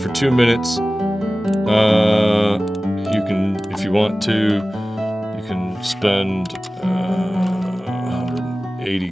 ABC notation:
X:1
M:3/4
L:1/16
Q:1/4=62
K:Em
V:1 name="Nylon-string guitar"
E,, B B, G G, A, G, B F,, ^d ^D A | G,, e E G G, A, G, e A,, e E F | B,, e E F F, G, F, e B,, ^d ^D F |]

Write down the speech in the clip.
for two minutes. Uh, you can, if you want to, you can spend uh, 180